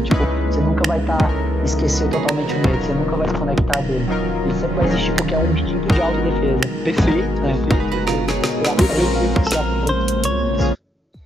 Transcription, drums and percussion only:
0, 0, Header, 1, 2, 480
1, 0, Start_track
1, 0, Tempo, 722892
1, 76, Time_signature, 4, 2, 24, 8
1, 7141, End_track
2, 0, Start_track
2, 0, Title_t, "Drums"
2, 74, Note_on_c, 9, 36, 114
2, 141, Note_off_c, 9, 36, 0
2, 560, Note_on_c, 9, 26, 106
2, 627, Note_off_c, 9, 26, 0
2, 795, Note_on_c, 9, 36, 89
2, 861, Note_off_c, 9, 36, 0
2, 1519, Note_on_c, 9, 26, 110
2, 1585, Note_off_c, 9, 26, 0
2, 1755, Note_on_c, 9, 36, 104
2, 1821, Note_off_c, 9, 36, 0
2, 2375, Note_on_c, 9, 36, 83
2, 2441, Note_off_c, 9, 36, 0
2, 2480, Note_on_c, 9, 26, 106
2, 2546, Note_off_c, 9, 26, 0
2, 3440, Note_on_c, 9, 26, 115
2, 3506, Note_off_c, 9, 26, 0
2, 3915, Note_on_c, 9, 36, 110
2, 3982, Note_off_c, 9, 36, 0
2, 4399, Note_on_c, 9, 26, 108
2, 4466, Note_off_c, 9, 26, 0
2, 4636, Note_on_c, 9, 36, 96
2, 4702, Note_off_c, 9, 36, 0
2, 5117, Note_on_c, 9, 36, 104
2, 5183, Note_off_c, 9, 36, 0
2, 5362, Note_on_c, 9, 38, 55
2, 5428, Note_off_c, 9, 38, 0
2, 5501, Note_on_c, 9, 38, 55
2, 5568, Note_off_c, 9, 38, 0
2, 5602, Note_on_c, 9, 38, 79
2, 5668, Note_off_c, 9, 38, 0
2, 5741, Note_on_c, 9, 38, 84
2, 5807, Note_off_c, 9, 38, 0
2, 5836, Note_on_c, 9, 36, 115
2, 5836, Note_on_c, 9, 42, 73
2, 5836, Note_on_c, 9, 49, 95
2, 5902, Note_off_c, 9, 36, 0
2, 5902, Note_off_c, 9, 42, 0
2, 5902, Note_off_c, 9, 49, 0
2, 6215, Note_on_c, 9, 36, 85
2, 6282, Note_off_c, 9, 36, 0
2, 6313, Note_on_c, 9, 42, 75
2, 6320, Note_on_c, 9, 38, 106
2, 6379, Note_off_c, 9, 42, 0
2, 6386, Note_off_c, 9, 38, 0
2, 6555, Note_on_c, 9, 42, 46
2, 6621, Note_off_c, 9, 42, 0
2, 6694, Note_on_c, 9, 42, 76
2, 6761, Note_off_c, 9, 42, 0
2, 6797, Note_on_c, 9, 42, 71
2, 6863, Note_off_c, 9, 42, 0
2, 7141, End_track
0, 0, End_of_file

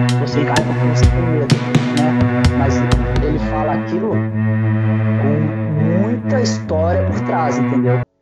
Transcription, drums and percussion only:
0, 0, Header, 1, 2, 480
1, 0, Start_track
1, 0, Tempo, 941915
1, 1731, Time_signature, 4, 2, 24, 8
1, 4093, End_track
2, 0, Start_track
2, 0, Title_t, "Drums"
2, 45, Note_on_c, 9, 42, 68
2, 96, Note_off_c, 9, 42, 0
2, 287, Note_on_c, 9, 42, 90
2, 292, Note_on_c, 9, 37, 107
2, 338, Note_off_c, 9, 42, 0
2, 343, Note_off_c, 9, 37, 0
2, 524, Note_on_c, 9, 36, 80
2, 527, Note_on_c, 9, 42, 66
2, 574, Note_off_c, 9, 36, 0
2, 578, Note_off_c, 9, 42, 0
2, 764, Note_on_c, 9, 42, 80
2, 770, Note_on_c, 9, 38, 46
2, 815, Note_off_c, 9, 42, 0
2, 821, Note_off_c, 9, 38, 0
2, 890, Note_on_c, 9, 38, 49
2, 941, Note_off_c, 9, 38, 0
2, 1005, Note_on_c, 9, 42, 66
2, 1056, Note_off_c, 9, 42, 0
2, 1125, Note_on_c, 9, 48, 57
2, 1176, Note_off_c, 9, 48, 0
2, 1246, Note_on_c, 9, 42, 75
2, 1247, Note_on_c, 9, 47, 71
2, 1297, Note_off_c, 9, 42, 0
2, 1297, Note_off_c, 9, 47, 0
2, 1486, Note_on_c, 9, 42, 48
2, 1488, Note_on_c, 9, 43, 73
2, 1537, Note_off_c, 9, 42, 0
2, 1539, Note_off_c, 9, 43, 0
2, 1611, Note_on_c, 9, 43, 65
2, 1662, Note_off_c, 9, 43, 0
2, 4093, End_track
0, 0, End_of_file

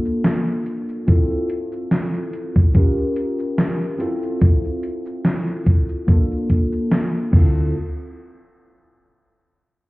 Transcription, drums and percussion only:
0, 0, Header, 1, 2, 480
1, 0, Start_track
1, 0, Tempo, 833333
1, 622, Time_signature, 4, 2, 24, 8
1, 5697, End_track
2, 0, Start_track
2, 0, Title_t, "Drums"
2, 31, Note_on_c, 9, 69, 58
2, 88, Note_off_c, 9, 69, 0
2, 140, Note_on_c, 9, 38, 117
2, 140, Note_on_c, 9, 42, 75
2, 198, Note_off_c, 9, 38, 0
2, 198, Note_off_c, 9, 42, 0
2, 272, Note_on_c, 9, 69, 28
2, 330, Note_off_c, 9, 69, 0
2, 380, Note_on_c, 9, 42, 64
2, 438, Note_off_c, 9, 42, 0
2, 512, Note_on_c, 9, 69, 52
2, 570, Note_off_c, 9, 69, 0
2, 621, Note_on_c, 9, 42, 77
2, 621, Note_on_c, 9, 69, 49
2, 622, Note_on_c, 9, 36, 117
2, 679, Note_off_c, 9, 42, 0
2, 679, Note_off_c, 9, 69, 0
2, 680, Note_off_c, 9, 36, 0
2, 751, Note_on_c, 9, 69, 31
2, 809, Note_off_c, 9, 69, 0
2, 862, Note_on_c, 9, 42, 65
2, 919, Note_off_c, 9, 42, 0
2, 992, Note_on_c, 9, 69, 59
2, 1050, Note_off_c, 9, 69, 0
2, 1102, Note_on_c, 9, 38, 104
2, 1102, Note_on_c, 9, 42, 74
2, 1102, Note_on_c, 9, 69, 44
2, 1159, Note_off_c, 9, 38, 0
2, 1159, Note_off_c, 9, 42, 0
2, 1159, Note_off_c, 9, 69, 0
2, 1235, Note_on_c, 9, 42, 34
2, 1235, Note_on_c, 9, 69, 26
2, 1292, Note_off_c, 9, 42, 0
2, 1292, Note_off_c, 9, 69, 0
2, 1344, Note_on_c, 9, 42, 66
2, 1401, Note_off_c, 9, 42, 0
2, 1473, Note_on_c, 9, 69, 56
2, 1474, Note_on_c, 9, 36, 100
2, 1531, Note_off_c, 9, 69, 0
2, 1532, Note_off_c, 9, 36, 0
2, 1582, Note_on_c, 9, 42, 75
2, 1582, Note_on_c, 9, 69, 47
2, 1583, Note_on_c, 9, 36, 111
2, 1640, Note_off_c, 9, 36, 0
2, 1640, Note_off_c, 9, 42, 0
2, 1640, Note_off_c, 9, 69, 0
2, 1712, Note_on_c, 9, 69, 28
2, 1770, Note_off_c, 9, 69, 0
2, 1822, Note_on_c, 9, 42, 67
2, 1879, Note_off_c, 9, 42, 0
2, 1953, Note_on_c, 9, 69, 60
2, 2010, Note_off_c, 9, 69, 0
2, 2063, Note_on_c, 9, 38, 114
2, 2063, Note_on_c, 9, 42, 77
2, 2063, Note_on_c, 9, 69, 46
2, 2121, Note_off_c, 9, 38, 0
2, 2121, Note_off_c, 9, 42, 0
2, 2121, Note_off_c, 9, 69, 0
2, 2195, Note_on_c, 9, 69, 28
2, 2252, Note_off_c, 9, 69, 0
2, 2304, Note_on_c, 9, 42, 66
2, 2361, Note_off_c, 9, 42, 0
2, 2435, Note_on_c, 9, 69, 56
2, 2493, Note_off_c, 9, 69, 0
2, 2542, Note_on_c, 9, 42, 84
2, 2542, Note_on_c, 9, 69, 50
2, 2543, Note_on_c, 9, 36, 123
2, 2600, Note_off_c, 9, 42, 0
2, 2600, Note_off_c, 9, 69, 0
2, 2601, Note_off_c, 9, 36, 0
2, 2674, Note_on_c, 9, 69, 31
2, 2731, Note_off_c, 9, 69, 0
2, 2783, Note_on_c, 9, 42, 67
2, 2840, Note_off_c, 9, 42, 0
2, 2913, Note_on_c, 9, 69, 59
2, 2971, Note_off_c, 9, 69, 0
2, 3022, Note_on_c, 9, 38, 110
2, 3022, Note_on_c, 9, 42, 73
2, 3022, Note_on_c, 9, 69, 47
2, 3080, Note_off_c, 9, 38, 0
2, 3080, Note_off_c, 9, 42, 0
2, 3080, Note_off_c, 9, 69, 0
2, 3154, Note_on_c, 9, 42, 35
2, 3154, Note_on_c, 9, 69, 28
2, 3211, Note_off_c, 9, 42, 0
2, 3211, Note_off_c, 9, 69, 0
2, 3262, Note_on_c, 9, 42, 66
2, 3263, Note_on_c, 9, 36, 98
2, 3320, Note_off_c, 9, 36, 0
2, 3320, Note_off_c, 9, 42, 0
2, 3392, Note_on_c, 9, 69, 57
2, 3449, Note_off_c, 9, 69, 0
2, 3502, Note_on_c, 9, 36, 113
2, 3502, Note_on_c, 9, 42, 82
2, 3502, Note_on_c, 9, 69, 47
2, 3560, Note_off_c, 9, 36, 0
2, 3560, Note_off_c, 9, 42, 0
2, 3560, Note_off_c, 9, 69, 0
2, 3635, Note_on_c, 9, 69, 29
2, 3692, Note_off_c, 9, 69, 0
2, 3742, Note_on_c, 9, 42, 67
2, 3743, Note_on_c, 9, 36, 59
2, 3800, Note_off_c, 9, 36, 0
2, 3800, Note_off_c, 9, 42, 0
2, 3873, Note_on_c, 9, 69, 58
2, 3931, Note_off_c, 9, 69, 0
2, 3983, Note_on_c, 9, 38, 116
2, 3983, Note_on_c, 9, 42, 83
2, 4041, Note_off_c, 9, 38, 0
2, 4041, Note_off_c, 9, 42, 0
2, 4114, Note_on_c, 9, 69, 28
2, 4172, Note_off_c, 9, 69, 0
2, 4222, Note_on_c, 9, 36, 110
2, 4222, Note_on_c, 9, 49, 88
2, 4279, Note_off_c, 9, 49, 0
2, 4280, Note_off_c, 9, 36, 0
2, 5697, End_track
0, 0, End_of_file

